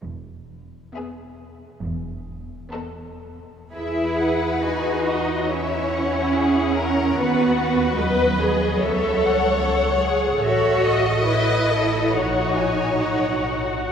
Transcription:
<<
  \new Staff \with { instrumentName = "Violin section" } { \time 4/4 \key e \major \tempo 4 = 70 r4 e''4 r4 dis''4 | e''8 fis''8 gis''8 dis''8 e''8 fis''4. | fis''4 dis''4 e''8 fis''8 fis''4 | e''4 e''4 fis''8 gis''8 fis''4 | }
  \new Staff \with { instrumentName = "Violin section" } { \time 4/4 \key e \major r4 gis'4 r4 a'4 | b'2 cis''4 gis'8 ais'8 | b'8 b'4. cis''2 | cis''8 dis''4. cis''2 | }
  \new Staff \with { instrumentName = "Viola section" } { \time 4/4 \key e \major r4 b4 r4 b4 | gis'4 fis'4 e'2 | fis'4 b'8 gis'8 a'4 a'8 gis'8 | a'4 b'8 a'8 fis'4 fis'4 | }
  \new Staff \with { instrumentName = "Cello section" } { \time 4/4 \key e \major e,4 r4 e,4 r4 | e'4 dis'4 cis'2 | b4 fis2~ fis8 r8 | fis'4 e'4 dis'2 | }
  \new Staff \with { instrumentName = "Double bass section" } { \clef bass \time 4/4 \key e \major e,,4 r4 e,,4 r4 | e,1 | dis,2 cis,2 | a,,2 ais,,4 b,,4 | }
>>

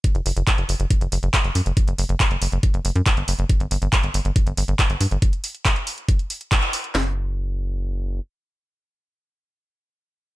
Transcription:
<<
  \new Staff \with { instrumentName = "Analog synth bass" } { \clef bass \time 4/4 \key g \lydian \tempo 4 = 139 r16 fis,,16 fis,,16 fis,,16 r16 fis,,16 fis,,16 fis,,16 r16 fis,,16 fis,,16 fis,,16 r16 fis,,16 fis,16 fis,,16 | r16 fis,,16 fis,,16 fis,,16 r16 fis,,16 fis,,16 fis,,16 r16 fis,,16 fis,,16 fis,16 r16 g,,16 fis,,16 fis,,16 | r16 g,,16 g,,16 g,,16 r16 g,,16 g,,16 g,,16 r16 g,,16 g,,16 g,,16 r16 g,,16 g,16 g,,16 | r1 |
fis,,2. r4 | r1 | }
  \new DrumStaff \with { instrumentName = "Drums" } \drummode { \time 4/4 <hh bd>16 hh16 hho16 hh16 <hc hh bd>16 hh16 hho16 hh16 <hh bd>16 hh16 hho16 hh16 <hc hh bd>16 hh16 hho16 hh16 | <hh bd>16 hh16 hho16 hh16 <hc hh bd>16 hh16 hho16 hh16 <hh bd>16 hh16 hho16 hh16 <hc hh bd>16 hh16 hho8 | <hh bd>16 hh16 hho16 hh16 <hc hh bd>16 hh16 hho16 hh16 <hh bd>16 hh16 hho16 hh16 <hc hh bd>16 hh16 hho16 hh16 | <hh bd>16 hh16 hho16 hh16 <hc hh bd>16 hh16 hho16 hh16 <hh bd>16 hh16 hho16 hh16 <hc hh bd>16 hh16 hho16 hh16 |
<hc sn>4 r4 r4 r4 | r4 r4 r4 r4 | }
>>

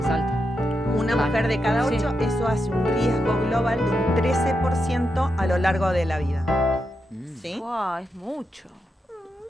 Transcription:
<<
  \new Staff \with { instrumentName = "Grand piano" } { \time 4/4 \key c \major \tempo 4 = 112 <b g'>4 <d' a'>4 <d' b'>4 <d' a'>4 | <b aes'>4 <a fis'>16 <des' a'>8. <dis' b'>4 <dis' b'>16 <e' a'>8. | <b g'>2. r4 | <e' g' c'' e''>8 r2. r8 | }
  \new Staff \with { instrumentName = "Grand piano" } { \clef bass \time 4/4 \key c \major r4. <d g b>2~ <d g b>8 | r4. <dis a des'>4. r8 <e g b>8 | r2 <e g b>8 r4. | c,8 r2. r8 | }
  \new Staff \with { instrumentName = "Picked electric bass" } { \clef bass \time 4/4 \key c \major b,,8 b,,8 b,,8 b,,8 b,,8 b,,8 b,,8 b,,8 | b,,8 b,,8 b,,8 b,,8 b,,8 b,,8 b,,8 e,8~ | e,8 e,8 e,8 e,8 e,8 e,8 e,8 e,8 | c,8 r2. r8 | }
>>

